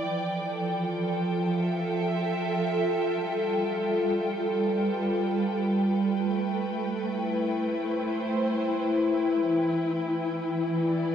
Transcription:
0.00 0.12 E3 medium
0.00 0.12 E4 medium
0.00 1.05 B4 medium
0.00 1.11 D5 medium
0.00 11.14 G5 medium
0.12 3.23 F3 medium
0.36 7.60 A4 medium
0.66 6.36 F4 medium
1.53 4.19 E5 medium
3.23 6.35 G3 medium
4.64 11.14 B4 medium
6.35 9.47 A3 medium
7.12 11.14 E4 medium
7.74 9.46 C5 medium
9.45 11.14 E3 medium
10.87 11.14 D5 medium

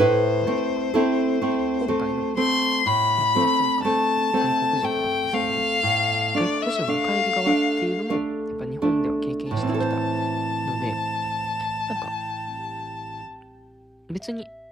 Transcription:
0.00 0.46 A2 soft
0.00 0.91 E4 medium
0.00 0.91 B4 medium
0.00 2.33 C5 soft
0.47 0.91 A3 soft
0.47 0.91 C4 soft
0.94 1.38 A3 soft
0.94 1.38 C4 soft
0.94 1.85 E4 soft
0.94 1.85 A4 soft
1.42 1.85 A3 soft
1.42 1.85 C4 soft
1.88 2.33 A3 soft
1.88 2.33 C4 soft
2.37 2.82 A3 soft
2.37 2.82 C4 soft
2.37 2.88 C6 medium
2.86 3.34 A2 soft
2.86 3.85 B5 medium
3.35 3.81 A3 soft
3.35 3.81 C4 soft
3.85 4.30 A3 soft
3.85 4.30 C4 soft
3.85 4.86 A5 soft
4.33 4.79 A3 soft
4.33 4.79 C4 soft
4.83 5.28 A3 soft
4.83 5.29 C4 soft
4.83 5.36 G5 medium
5.33 5.79 A3 soft
5.33 5.79 C4 soft
5.33 6.38 F5 medium
5.83 6.33 A2 soft
6.34 6.84 A3 soft
6.34 6.84 D4 soft
6.34 6.64 D5 medium
6.62 6.91 E5 medium
6.88 7.42 A3 soft
6.88 7.42 D4 soft
6.88 8.11 F5 medium
7.46 8.06 A3 soft
7.46 8.06 D4 soft
8.10 8.77 A3 soft
8.10 8.77 D4 soft
8.82 9.48 A3 soft
8.82 9.48 D4 soft
9.51 13.20 A2 soft
9.51 13.21 A5 soft
9.57 13.26 E3 soft
9.63 13.32 C4 soft
9.69 13.38 E4 soft
9.74 9.80 A4 soft
9.80 13.49 C5 soft

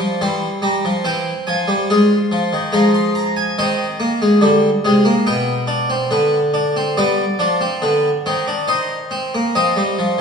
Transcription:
0.00 0.20 F3 medium
0.00 0.17 C4 medium
0.00 1.87 E4 medium
0.00 0.17 G5 medium
0.21 0.47 E3 medium
0.21 0.61 G3 medium
0.21 0.48 C6 medium
0.62 0.83 G3 medium
0.62 0.89 A#5 medium
0.85 1.05 F3 medium
1.04 1.31 E3 medium
1.04 2.70 C4 medium
1.04 1.32 G5 medium
1.47 1.68 F3 medium
1.47 2.70 G#5 medium
1.68 1.89 G3 medium
1.90 2.16 G#3 medium
1.90 3.55 F4 medium
2.32 2.52 F3 medium
2.53 2.73 D#3 medium
2.72 3.56 F3 medium
2.72 3.55 G#3 medium
2.72 2.94 A#5 medium
2.94 3.15 C6 medium
3.15 3.36 A#5 medium
3.36 3.58 G#5 medium
3.58 4.41 D#3 medium
3.58 3.85 C4 medium
3.58 5.23 D#5 medium
4.00 4.21 A#3 medium
4.22 4.43 G#3 medium
4.41 4.68 D3 medium
4.41 4.68 G3 medium
4.85 5.11 C3 medium
4.85 5.05 G#3 medium
5.05 5.26 A#3 medium
5.26 6.09 B2 medium
5.26 5.53 B3 loud
5.26 6.93 G5 medium
5.67 5.89 D4 loud
5.90 6.11 C4 medium
6.11 6.94 D3 medium
6.11 6.38 B3 medium
6.54 6.75 D4 medium
6.76 6.97 C4 medium
6.97 7.24 G3 medium
6.97 7.24 B3 loud
6.97 8.64 D5 medium
7.39 7.66 F3 medium
7.39 7.60 D4 medium
7.61 7.82 C4 medium
7.82 8.09 D3 medium
7.82 8.09 B3 medium
8.26 9.50 D#3 medium
8.26 8.46 C4 medium
8.47 8.68 D4 medium
8.68 8.95 D#4 loud
8.68 9.51 C5 medium
9.11 9.32 C4 medium
9.34 9.54 A#3 medium
9.55 9.75 F3 medium
9.55 10.21 C4 medium
9.55 10.21 D#5 medium
9.76 9.96 G3 medium
9.99 10.18 F3 medium

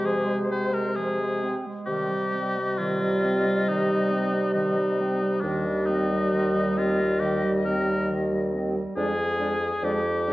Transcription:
0.00 1.56 C3 medium
0.00 0.27 F3 medium
0.00 1.57 G#3 medium
0.00 1.57 C5 medium
0.05 0.38 G#4 medium
0.26 0.51 G#3 medium
0.50 0.74 C4 medium
0.50 0.75 C5 medium
0.72 0.99 G#3 medium
0.72 0.98 A#4 medium
0.96 1.22 F3 medium
0.96 1.60 G#4 medium
1.20 1.45 G#3 medium
1.44 1.68 C4 medium
1.67 1.89 G#3 medium
1.86 5.39 C3 medium
1.86 2.14 D#3 medium
1.86 5.39 G3 medium
1.86 2.80 G4 medium
1.86 5.38 D#5 medium
2.13 2.36 G3 medium
2.35 2.60 C4 medium
2.58 2.82 G3 soft
2.78 3.03 D#3 medium
2.78 3.69 F4 medium
3.02 3.26 G3 medium
3.24 3.47 C4 medium
3.45 3.68 G3 medium
3.68 3.92 D#3 medium
3.68 4.54 D#4 medium
3.90 4.14 G3 medium
4.12 4.36 C4 medium
4.35 4.57 G3 medium
4.54 4.79 D#3 medium
4.54 5.42 D#4 medium
4.78 5.02 G3 medium
5.01 5.24 C4 medium
5.22 5.43 G3 medium
5.41 8.79 D#2 medium
5.41 5.68 D#3 medium
5.41 8.80 G3 medium
5.41 5.88 D4 medium
5.41 8.70 D#5 medium
5.66 5.91 G3 medium
5.86 6.14 C4 medium
5.86 6.79 D#4 medium
6.13 6.36 G3 medium
6.34 6.57 D#3 medium
6.55 6.80 G3 medium
6.78 7.02 C4 medium
6.78 7.21 F4 medium
7.01 7.22 G3 medium
7.20 7.45 D#3 medium
7.20 7.52 G4 medium
7.44 7.67 G3 medium
7.65 7.90 C4 medium
7.65 8.09 A#4 medium
7.89 8.13 G3 medium
8.11 8.34 D#3 medium
8.32 8.55 G3 medium
8.54 8.77 C4 medium
8.76 8.96 G3 medium
8.96 9.73 F2 medium
8.96 9.13 G#3 medium
8.96 9.12 D4 medium
8.96 9.85 G#4 loud
8.96 9.06 D5 medium
9.39 9.56 G#3 medium
9.39 9.56 D4 medium
9.39 9.49 D5 medium
9.82 10.32 F2 medium
9.82 10.00 G#3 medium
9.82 9.99 D4 medium
9.82 10.32 G4 medium
9.82 9.92 D5 medium
10.27 10.32 G#3 medium
10.27 10.32 D4 medium
10.27 10.32 D5 medium

